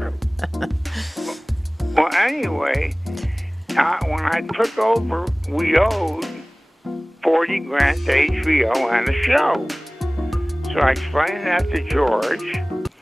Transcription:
Already playing: C#2
0.22 D#2, kick, closed hi-hat
0.39 closed hi-hat
0.53 F#3 A#3 D#4 F4, closed hi-hat
0.71 D#2, kick
0.85 snare, closed hi-hat
1.16 F#3 A#3 D#4 F4, closed hi-hat
1.49 D#2, kick, closed hi-hat
1.65 closed hi-hat
1.79 F#3 A#3 D#4 F4, kick, closed hi-hat
1.97 cross-stick
2.12 snare, closed hi-hat
2.29 closed hi-hat
2.42 F2 F#3 A#3 D#4 F4, closed hi-hat
2.75 F2, kick, closed hi-hat
2.91 closed hi-hat
3.05 F3 G#3 B3 F4, closed hi-hat
3.23 F2, kick
3.38 closed hi-hat
3.68 F3 G#3 B3 F4, snare, closed hi-hat
4.01 F2, kick, closed hi-hat
4.18 closed hi-hat
4.32 F3 G#3 B3 F4, closed hi-hat
4.49 cross-stick
4.64 snare, closed hi-hat
4.81 closed hi-hat
4.95 D#2 F3 G#3 B3 F4, closed hi-hat
5.27 F2, kick, closed hi-hat
5.44 closed hi-hat
5.58 F3 G#3 B3 F4, closed hi-hat
5.76 F2, kick
5.91 snare, closed hi-hat
6.08 closed hi-hat
6.21 F3 G#3 B3 F4, snare, closed hi-hat
6.84 F3 G#3 B3 F4
7.48 F3 G#3 B3 F4
7.80 D#2 D#3 D#4 F4 F#4 F5, kick, closed hi-hat, crash
7.97 closed hi-hat
8.11 F4 F#4, closed hi-hat
8.28 D#2 F#3 A#3 D#4 F4 F#4, kick
8.43 closed hi-hat
8.74 F4 F#4, snare, closed hi-hat
8.91 F#3 A#3 D#4 F4 F#4
9.06 D#2 G#4, kick, closed hi-hat
9.23 closed hi-hat
9.37 F4 F#4 A#4, closed hi-hat
9.54 F#3 A#3 D#4 F4 F#4, cross-stick
9.70 snare, closed hi-hat
9.87 closed hi-hat
10.00 C#2 F4 F#4, closed hi-hat
10.17 F#3 A#3 D#4 F4 F#4
10.33 D#2 F4, kick, closed hi-hat
10.49 closed hi-hat
10.63 F4 F#4, closed hi-hat
10.80 D#2 F#3 A#3 D#4 F4 F#4, kick
10.96 snare, closed hi-hat
11.27 F4 F#4, closed hi-hat
11.43 F#3 A#3 D#4 F4 F#4
11.59 D#2 G#4, kick, closed hi-hat
11.76 closed hi-hat
11.90 F4 F#4 A#4, kick, closed hi-hat
12.07 F#3 A#3 D#4 F4 F#4, cross-stick
12.22 snare, closed hi-hat
12.39 F4, closed hi-hat
12.53 F2 F4 F#4, closed hi-hat
12.70 F#3 A#3 D#4 F4 F#4

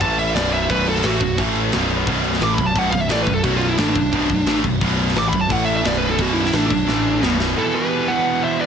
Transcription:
0.01 A1 A2 E3 A3 A5, kick, crash
0.19 E5, crash
0.35 B0 B1 F#2 B2 D5, snare, crash
0.52 E5, crash
0.70 B0 B1 F#2 B2 B4, kick, crash
0.87 A4, crash
0.96 snare
1.03 A1 A2 E3 A3 F#4, snare, crash
1.20 B0 B1 F#2, kick, crash
1.38 A1 A2 E3 A3, kick, crash
1.56 crash
1.72 B0 B1 F#2 B2, snare, crash
1.90 crash
2.07 B0 B1 F#2 B2, kick, crash
2.24 crash
2.34 snare
2.41 A1 A2 E3 A3 D6, snare, crash
2.55 B0 B5, kick, crash
2.59 B1 F#2
2.66 A5
2.76 B0 B1 F#2 B2 F#5, kick, crash
2.91 B0 B1 F#2 F5, kick, crash
3.01 E5
3.09 A1 A2 E3 A3 D5, snare, crash
3.23 B4
3.27 B0 B1 F#2, kick, crash
3.34 A4
3.43 B0 B1 F#2 B2 F#4, kick, crash
3.57 F4
3.61 crash
3.68 E4
3.78 A1 A2 E3 A3 D4, snare, crash
3.90 D4
3.96 B0 B1 F#2, kick, crash
4.13 B0 B1 F#2 B2, kick, crash
4.29 B0 B1 F#2, kick, crash
4.46 A1 A2 E3 A3, snare, crash
4.64 B0 B1 F#2, kick, crash
4.81 B0 B1 F#2 B2, kick, crash
4.99 crash
5.08 snare
5.16 A1 A2 E3 A3 D6, snare, crash
5.29 B5, crash
5.33 B0 B1 F#2, kick
5.41 A5
5.49 A1 A2 E3 A3 F#5, kick, crash
5.65 E5, crash
5.77 E5
5.83 B0 B1 F#2 B2 D5, snare, crash
5.98 B4
6.02 crash
6.10 A4
6.18 B0 B1 F#2 B2, kick, crash
6.22 F#4
6.33 E4, crash
6.44 E4, snare
6.53 A1 A2 E3 A3 D4, snare, crash
6.67 B0 B1 F#2 D4, kick, crash
6.86 A1 A2 E3 A3, snare
7.21 B0 B1 F#2 B2, snare
7.40 snare
7.57 E2 B2 E3 E4 A4
7.65 E2 B2
7.72 E2 B2 G4 B4
7.80 E2 B2
7.88 E2 B2
7.96 E2 B2
8.03 E2 B2
8.08 E2 B2 B4 F#5
8.18 E2 B2
8.26 E2 B2
8.32 E2 B2
8.41 E2 B2 C5 E5
8.49 E2 B2
8.56 E2 B2
8.60 B4 D5

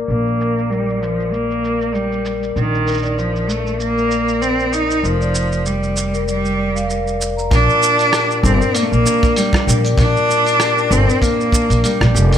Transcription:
Already playing: A#4 D5
0.08 A#1 A#3, shaker
0.27 shaker
0.41 shaker
0.58 shaker
0.70 G3 A#4, shaker
0.86 D5, shaker
1.01 F3, shaker
1.20 shaker
1.32 A#3, shaker
1.51 shaker
1.64 shaker
1.79 A#4, shaker
1.93 G3 D5, shaker
2.12 shaker
2.25 shaker
2.43 shaker
2.56 A#1 D#3, shaker
2.74 shaker
2.86 A#4, shaker
2.91 shaker
2.94 shaker
2.97 shaker
2.98 shaker
3.02 D5, shaker
3.05 shaker
3.17 F3, shaker
3.36 shaker
3.49 A3, shaker
3.67 shaker
3.80 A#3, shaker
3.96 A#4, shaker
4.08 D5, shaker
4.28 shaker
4.41 C4, shaker
4.59 shaker
4.73 D#4, shaker
4.91 shaker
5.02 F1 F3 A#4, shaker
5.21 D5, shaker
5.35 shaker
5.52 shaker
5.66 G3, shaker
5.83 shaker
5.97 shaker
6.14 A#4, shaker
6.28 G3 D5, shaker
6.45 shaker
6.75 F5, shaker
6.88 A#4, shaker
7.07 shaker
7.20 D5, shaker
7.37 A#5, shaker
7.50 A#1 A#2 D4 A#4, kick, open hi-hat, shaker
7.67 D5, shaker
7.81 D4, shaker
7.99 open hi-hat, shaker
8.12 G4, cross-stick, open hi-hat, shaker
8.31 shaker
8.43 G1 C4 D4, kick, shaker
8.59 A#4, shaker
8.73 A#3 D5, open hi-hat, shaker
8.83 A3
8.91 A#1 A#3, shaker
9.05 D4, shaker
9.23 kick, open hi-hat, shaker
9.36 G3 A#3, open hi-hat, shaker
9.53 kick, cross-stick, shaker
9.66 A#1 G4 A#4, shaker
9.84 D5, open hi-hat, shaker
9.97 A#1 A#2 D4, kick, open hi-hat, shaker
10.17 shaker
10.29 D4, shaker
10.46 open hi-hat, shaker
10.60 G4, cross-stick, open hi-hat, shaker
10.76 A#4, shaker
10.90 G1 C4 D4 D5, shaker
11.10 shaker
11.22 A#3, kick, open hi-hat, shaker
11.41 shaker
11.52 D4, kick, shaker
11.70 A#1, open hi-hat, shaker
11.83 G3 A#3 A#4, open hi-hat, shaker
12.01 A#1 D5, cross-stick, shaker
12.14 F1 G4, shaker
12.32 open hi-hat, shaker

